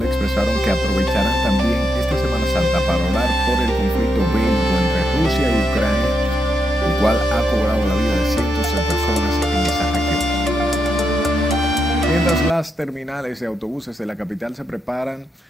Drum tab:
HH |----------------|----------------|----------------|----------------|

HH |x-xxx-x-x-x-x-x-|x-xxx-x-x-x-x-x-|